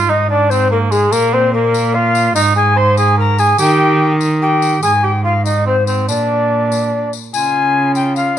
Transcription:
Already playing: cello G#2, cor anglais F4
0.09 cor anglais D#4, recorder D#5
0.30 cor anglais D4, recorder D5
0.50 cor anglais C4, recorder C5, tambourine
0.71 cor anglais A#3, recorder A#4
0.91 cor anglais G#3, recorder G#4, tambourine
1.12 cello A#2, cor anglais A#3, recorder A#4, tambourine
1.33 cor anglais C4, recorder C5
1.53 cor anglais A#3, recorder A#4
1.74 tambourine
1.94 cor anglais F4, recorder F5
2.15 tambourine
2.35 cello G#2, cor anglais D#4, recorder D#5, tambourine
2.56 cor anglais G#4, recorder G#5
2.76 cor anglais C5, recorder C6
2.97 cor anglais G#4, recorder G#5, tambourine
3.17 cor anglais A#4, recorder A#5
3.38 cor anglais G#4, recorder G#5, tambourine
3.58 cello D#3, cor anglais G4, recorder G5, tambourine
4.21 tambourine
4.42 cor anglais G4, recorder G5
4.62 tambourine
4.83 cello G#2, cor anglais G#4, recorder G#5, tambourine
5.03 cor anglais G4, recorder G5
5.24 cor anglais F4, recorder F5
5.45 cor anglais D#4, recorder D#5, tambourine
5.66 cor anglais C4, recorder C5
5.87 cor anglais C4, recorder C5, tambourine
6.08 cello A#2, cor anglais D4, recorder D5, tambourine
6.72 tambourine
7.13 tambourine
7.33 cello C#3, cor anglais F4, recorder G#5, tambourine
7.95 recorder G5, tambourine
8.16 cor anglais F4, recorder F5, tambourine

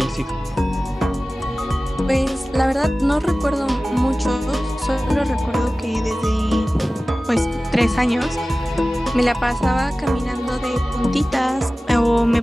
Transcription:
Already playing: sub bass E1, string section E3 E4 G#4 B4, impact
0.01 synth bell C#6, cross-stick, snare, closed hi-hat, shaker
0.17 closed hi-hat, shaker
0.29 sub bass E1, synth bell B5, closed hi-hat
0.45 shaker
0.57 sub bass F#1, synth pluck F#3 C#4 A#4, string section A#3 C#4 F#4, synth bell A#5, kick, closed hi-hat, shaker
0.73 closed hi-hat, shaker
0.85 closed hi-hat, shaker
1.01 sub bass F#1, synth pluck F#3 C#4 A#4, synth bell C#6, kick, high timbale, shaker
1.14 closed hi-hat, shaker
1.30 closed hi-hat, shaker
1.42 sub bass E1, synth bell C#6, closed hi-hat
1.58 synth bell D#6, shaker
1.70 sub bass F#1, synth bell C#6, kick, closed hi-hat, shaker
1.86 closed hi-hat, shaker
1.99 synth pluck F#3 C#4 A#4, closed hi-hat
2.15 sub bass F#1, kick, shaker
2.27 cross-stick, snare, closed hi-hat, shaker
2.43 closed hi-hat, shaker
2.55 kick, closed hi-hat, high timbale
2.71 shaker
2.83 sub bass G#1, synth pluck G#3 D#4 B4, string section G#3 B3 D#4, synth bell B5, kick, closed hi-hat, shaker
2.99 closed hi-hat, shaker
3.12 closed hi-hat, shaker
3.28 sub bass A#1, synth pluck G#3 D#4 B4, synth bell C#6, kick, shaker
3.40 closed hi-hat, shaker
3.56 closed hi-hat, shaker
3.68 sub bass G#1, synth bell B5, cross-stick, snare, closed hi-hat
3.84 synth bell G#5, shaker
3.97 sub bass A#1, synth bell B5, kick, closed hi-hat, shaker
4.13 closed hi-hat, shaker
4.25 synth pluck G#3 D#4 B4, synth bell B5, closed hi-hat
4.41 sub bass G#1, shaker
4.53 synth bell C#6, cross-stick, snare, closed hi-hat, shaker
4.69 closed hi-hat, shaker
4.82 sub bass G#1, synth bell B5, closed hi-hat
4.98 shaker
5.10 sub bass B1, synth pluck A3 D#4 B4, string section A3, synth bell A5, kick, closed hi-hat, shaker
5.26 closed hi-hat, shaker
5.38 closed hi-hat, shaker
5.54 sub bass B1, synth pluck A3 D#4 B4, synth bell B5, kick, high timbale, shaker
5.67 cross-stick, closed hi-hat, shaker
5.83 closed hi-hat, shaker
5.95 sub bass A1, synth bell B5, closed hi-hat
6.11 synth bell C#6, shaker
6.23 sub bass B1, synth bell D#6, kick, closed hi-hat, shaker
6.39 closed hi-hat, shaker
6.51 synth pluck A3 D#4 B4, synth bell C#6, snare, closed hi-hat
6.67 sub bass B1, kick, shaker
6.80 cross-stick, snare, closed hi-hat, shaker
6.96 closed hi-hat, shaker
7.08 synth bell D#6, kick, closed hi-hat, high timbale
7.24 shaker
7.36 sub bass E1, string section E3 E4 G#4 B4, synth pluck G#3 E4 B4, synth bell G#5, kick, closed hi-hat, shaker
7.52 closed hi-hat, shaker
7.65 closed hi-hat, shaker
7.80 sub bass F#1, synth pluck G#3 E4 B4, synth bell C#6, kick, shaker
7.93 closed hi-hat, shaker
8.09 closed hi-hat, shaker
8.21 sub bass E1, synth bell B5, cross-stick, snare, closed hi-hat
8.37 synth bell G#5, shaker
8.50 sub bass F#1, synth bell B5, kick, closed hi-hat, shaker
8.66 closed hi-hat, shaker
8.78 synth pluck G#3 E4 B4, synth bell B5, closed hi-hat
8.94 sub bass E1, shaker
9.06 synth bell C#6, cross-stick, snare, closed hi-hat, shaker
9.22 closed hi-hat, shaker
9.35 sub bass E1, synth bell B5, closed hi-hat
9.51 shaker
9.63 sub bass F#1, synth pluck F#3 C#4 A#4, string section A#3 C#4 F#4, synth bell A#5, kick, closed hi-hat, shaker
9.79 closed hi-hat, shaker
9.91 closed hi-hat, shaker
10.07 sub bass F#1, synth pluck F#3 C#4 A#4, synth bell C#6, kick, high timbale, shaker
10.20 closed hi-hat, shaker
10.35 closed hi-hat, shaker
10.48 sub bass E1, synth bell C#6, closed hi-hat
10.64 synth bell D#6, shaker
10.76 sub bass F#1, synth bell C#6, kick, closed hi-hat, shaker
10.92 closed hi-hat, shaker
11.04 synth pluck F#3 C#4 A#4, closed hi-hat
11.20 sub bass F#1, kick, shaker
11.33 cross-stick, snare, closed hi-hat, shaker
11.49 closed hi-hat, shaker
11.61 kick, closed hi-hat, high timbale
11.77 shaker
11.89 sub bass G#1, synth pluck G#3 D#4 B4, string section G#3 B3 D#4, synth bell B5, kick, closed hi-hat, shaker
12.05 closed hi-hat, shaker
12.18 closed hi-hat, shaker
12.33 sub bass A#1, synth pluck G#3 D#4 B4, synth bell C#6, kick, shaker

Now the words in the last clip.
haya sido. Pues la verdad no recuerdo mucho, solo recuerdo que desde pues tres años me la pasaba caminando de puntitas o me